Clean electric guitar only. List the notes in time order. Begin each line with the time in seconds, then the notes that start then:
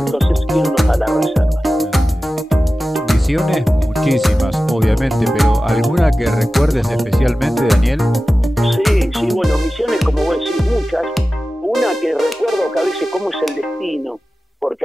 0.07 A#3
0.36 muted clean electric guitar stroke
0.49 F4
0.64 G4
0.78 D#4
0.93 muted clean electric guitar stroke
1.22 F4
1.36 muted clean electric guitar stroke
1.65 D#4
1.80 D#4
1.93 C4
2.09 muted clean electric guitar stroke
2.38 D#4
2.51 D#4
2.80 muted clean electric guitar stroke
2.96 G4
3.09 D#4
3.25 muted clean electric guitar stroke
3.53 F4
3.67 muted clean electric guitar stroke
3.82 D#4
3.96 D#4
4.40 C4
4.53 muted clean electric guitar stroke
4.69 A#3
4.98 muted clean electric guitar stroke
5.11 F4
5.27 G4
5.40 D4
5.55 muted clean electric guitar stroke
5.84 F4
5.98 muted clean electric guitar stroke
6.26 D4
6.42 D4
6.55 C4
6.71 muted clean electric guitar stroke
6.99 A#3
7.13 A#3
7.42 muted clean electric guitar stroke
7.57 D4
7.71 A#3
7.86 muted clean electric guitar stroke
8.15 C4
8.28 muted clean electric guitar stroke
8.44 D4
8.57 A#3
9.01 C4
9.15 muted clean electric guitar stroke
9.30 G#3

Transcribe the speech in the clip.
entonces irnos a la reserva. Así es. Misiones muchísimas, obviamente, pero ¿alguna que recuerdes especialmente, Daniel? Sí, sí, bueno, misiones, como vos decís, muchas. Una que recuerdo que a veces cómo es el destino, porque